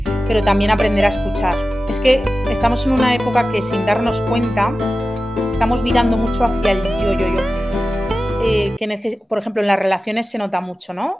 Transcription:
0.05 G1 G3 D4 G4 B4
0.26 B4
0.42 G5
0.62 B4
0.78 G3 D4 G4 B4 D5 G5
0.99 B4 E5
1.15 F1 G5
1.35 D4 G4 B4
1.51 G3 D5
1.71 B4
1.87 G3 D4 G4 B4 G5
2.08 B4
2.24 G1 B4 G5
2.44 D4 G4 B4 D5
2.60 G1 G5
2.81 B4
2.97 A1 A3 C4 E4 A4 C5
3.20 B4
3.33 E5
3.54 C5
3.70 A3 C4 E4 A4 E5
3.90 C5
4.07 A1 E5
4.27 A3 C4 E4 A4 C5
4.43 A3
4.63 C5
4.79 A3 C4 E4 A4 E5
4.99 C5
5.16 E5
5.36 A3 C4 E4 A4 C5
5.53 F1 E5
5.73 C5
5.88 E1 E3 G3 B3 E4 G4 B4
5.92 E5
6.10 B4
6.27 E5
6.47 B4
6.62 G3 E4 G4 B4 D5 E5
6.83 B4 E5
6.99 E1 E5
7.19 E4 G4 B4
7.36 G3 D5
7.56 B4
7.72 G3 E4 G4 B4 E5
7.93 B4
8.09 G1 B4 E5
8.29 E4 G4 B4
8.45 C2 E5
8.66 A4 B4

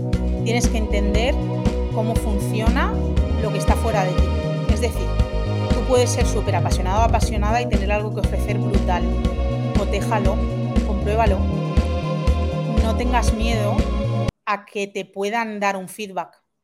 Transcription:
Already playing: F#3 B3 D#4
0.00 closed hi-hat
0.13 B1 F#3 D#4 B4, kick, closed hi-hat, cowbell
0.25 snare, closed hi-hat
0.37 B2, closed hi-hat
0.50 closed hi-hat
0.64 B1, kick, snare, cowbell
0.77 closed hi-hat
0.90 A#1, open hi-hat
1.01 closed hi-hat
1.14 B1, kick, closed hi-hat, cowbell
1.28 B1, closed hi-hat
1.40 B2, closed hi-hat
1.53 closed hi-hat
1.65 B1, kick, snare, cowbell
1.78 closed hi-hat
1.91 B2, closed hi-hat
2.03 closed hi-hat
2.16 B1, kick, closed hi-hat, cowbell
2.28 snare, closed hi-hat
2.40 B2, closed hi-hat
2.54 closed hi-hat
2.66 B1, kick, snare, cowbell
2.81 closed hi-hat
2.92 D2, open hi-hat
3.04 closed hi-hat
3.17 D#2 C#3 G3 C4 A#4 D#5, kick, closed hi-hat, cowbell
3.30 D#2, closed hi-hat
3.42 D#3, closed hi-hat
3.56 closed hi-hat
3.68 D#2, kick, snare, cowbell
3.81 closed hi-hat
3.93 D#3, closed hi-hat
4.06 closed hi-hat
4.18 D#2, kick, closed hi-hat, cowbell
4.31 snare, closed hi-hat
4.43 D#3, closed hi-hat
4.56 closed hi-hat
4.69 D#2, kick, snare, cowbell
4.82 closed hi-hat
4.94 G#1 G#3 C4 F#4 A#4 D#5, open hi-hat
5.06 closed hi-hat
5.19 kick, closed hi-hat, cowbell
5.33 G#1, closed hi-hat
5.45 G#2, closed hi-hat
5.58 closed hi-hat
5.70 G#1, kick, snare, cowbell
5.83 closed hi-hat
5.96 G#2, open hi-hat
6.08 closed hi-hat
6.21 G#1, kick, high tom, cowbell
6.47 G#2, mid tom
6.59 mid tom
6.71 A1, kick, mid tom, cowbell
6.97 A#1, floor tom
7.09 floor tom
7.22 B1 B2 A#3 D#4, kick, closed hi-hat, cowbell
7.35 B1, closed hi-hat
7.47 B2, closed hi-hat
7.61 closed hi-hat
7.73 B1, kick, snare, cowbell
7.86 closed hi-hat
7.99 B2, closed hi-hat
8.11 closed hi-hat
8.23 B1 A#3 F#4 C#5, kick, closed hi-hat, cowbell
8.36 snare, closed hi-hat
8.49 B2, closed hi-hat
8.62 closed hi-hat
8.74 B1, kick, snare, cowbell
8.88 closed hi-hat
9.00 A#1, open hi-hat
9.12 closed hi-hat
9.25 B1, kick, closed hi-hat, cowbell
9.37 B1, closed hi-hat
9.49 B2, closed hi-hat
9.63 closed hi-hat
9.75 B1, kick, snare, cowbell
9.88 closed hi-hat
10.00 B2, closed hi-hat
10.13 closed hi-hat
10.25 B1, kick, closed hi-hat, cowbell
10.39 snare
10.50 B2, closed hi-hat
10.63 closed hi-hat
10.76 B1, kick, snare, cowbell
10.90 closed hi-hat
11.01 D2, open hi-hat
11.13 closed hi-hat
11.25 D#2 G3 C#4 F4 C5, kick, closed hi-hat, cowbell
11.38 D#2, closed hi-hat
11.51 D#3, closed hi-hat
11.65 closed hi-hat
11.77 D#2, kick, snare, cowbell
11.89 closed hi-hat
12.02 D#3, closed hi-hat
12.15 closed hi-hat
12.27 D#2, kick, closed hi-hat, cowbell
12.41 snare
12.51 D#3, closed hi-hat
12.64 closed hi-hat
12.77 D#2, kick, snare, cowbell
12.91 closed hi-hat
13.02 A#1 G#3 A#3 F4 C#5, open hi-hat
13.14 closed hi-hat
13.27 kick, closed hi-hat, cowbell
13.40 A#1, closed hi-hat
13.53 A#2, closed hi-hat
13.66 closed hi-hat
13.78 A#1, kick, snare, cowbell
13.91 closed hi-hat
14.04 A#2, open hi-hat
14.16 closed hi-hat

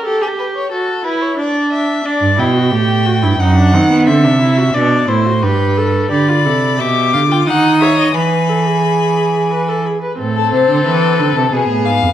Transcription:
0.05 G4 A4
0.21 G4 A4
0.39 B4
0.55 C#5
0.72 F#4 A4
1.04 E4 B4
1.22 C#5
1.38 D4 D5
1.73 E5
2.05 D4 D5
2.22 G2
2.38 B2 E4 G5
2.55 F#4
2.72 A2 G4
3.06 F#4
3.22 G2 E4
3.39 F#2 D#4 F#5
3.57 D4
3.73 D#3 C4
3.90 B3
4.07 D3 C4 E5
4.23 C3 D4
4.40 E4
4.57 F#4
4.74 B2 D4 D5
5.08 A2 E4 C5
5.26 F#4
5.42 G2 G4 B4
5.77 A4
6.11 D3 G4 D5 B5
6.28 F4
6.45 C3 A4
6.79 B2 G4 E5 D6
7.13 D3 F5
7.30 F4 G5
7.47 D#3 D#4 F#5 D#6
7.81 C#5 E5
7.99 D#5
8.14 E3 B4 G#5 B5
8.49 A4
8.65 G#4
9.51 B4
9.68 A4
9.85 G#4
10.02 B4
10.19 A2 C4 A4
10.36 A4
10.52 C3 C5
10.69 D3
10.86 E3 B4
11.19 D3
11.36 C3 A4
11.52 B2 B3 G#4
11.69 A2
11.85 G#2 F5
12.02 F2

